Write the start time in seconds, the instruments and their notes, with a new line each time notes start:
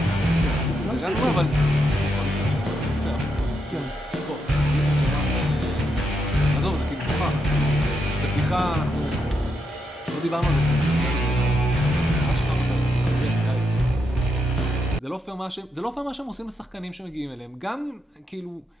0.04 picked electric bass G1, distorted electric guitar G2, high tom
0.22 picked electric bass E1, distorted electric guitar E2, floor tom
0.42 picked electric bass D1, distorted electric guitar D2, kick, splash, crash
0.60 picked electric bass D1, distorted electric guitar D2
0.79 crash
1.14 picked electric bass E1, distorted electric guitar E2, crash
1.18 snare
1.34 picked electric bass D1, distorted electric guitar D2
1.53 picked electric bass D1, distorted electric guitar D2, kick, crash
1.74 snare
1.90 picked electric bass G1, distorted electric guitar G2, kick, crash
2.27 crash
2.45 picked electric bass D1, distorted electric guitar D2
2.64 snare, crash
2.82 picked electric bass D1, distorted electric guitar D2
3.02 crash
3.19 picked electric bass D1, distorted electric guitar D2
3.39 kick, crash
3.75 crash
4.11 snare, crash
4.48 picked electric bass D1, distorted electric guitar D2, kick, crash
4.86 crash
5.05 picked electric bass B0, distorted electric guitar B1, kick
5.23 crash
5.40 picked electric bass D1, distorted electric guitar D2, snare
5.60 snare, crash
5.76 picked electric bass D1, distorted electric guitar D2
5.96 picked electric bass G1, distorted electric guitar G2, kick, crash
6.33 picked electric bass D1, distorted electric guitar D2, kick, crash
6.51 picked electric bass D1, distorted electric guitar D2
6.70 crash
7.06 picked electric bass E1, distorted electric guitar E2, snare, crash
7.25 picked electric bass D1, distorted electric guitar D2
7.44 picked electric bass D1, distorted electric guitar D2, kick, crash
7.82 picked electric bass G1, distorted electric guitar G2, kick, crash
8.19 crash
8.37 picked electric bass D1, distorted electric guitar D2
8.57 snare, crash
8.74 picked electric bass D1, distorted electric guitar D2
8.94 crash
9.12 picked electric bass D1, distorted electric guitar D2
9.31 kick, crash
9.69 crash
10.05 snare, crash
10.42 picked electric bass D1, distorted electric guitar D2, kick, crash
10.79 picked electric bass E1, distorted electric guitar E2, snare
10.98 picked electric bass B1, distorted electric guitar B2, snare
11.37 high tom
11.54 mid tom
11.73 picked electric bass D1, distorted electric guitar D2
11.91 picked electric bass E1, distorted electric guitar E2, floor tom
12.10 picked electric bass D1, distorted electric guitar D2, floor tom
12.29 picked electric bass B0, distorted electric guitar B1, kick, open hi-hat
13.04 snare, open hi-hat
13.22 picked electric bass A1, distorted electric guitar A2
13.78 picked electric bass B0, distorted electric guitar B1, kick, open hi-hat
14.16 picked electric bass B0, distorted electric guitar B1, kick
14.55 snare, open hi-hat
14.92 picked electric bass E1, distorted electric guitar E2, kick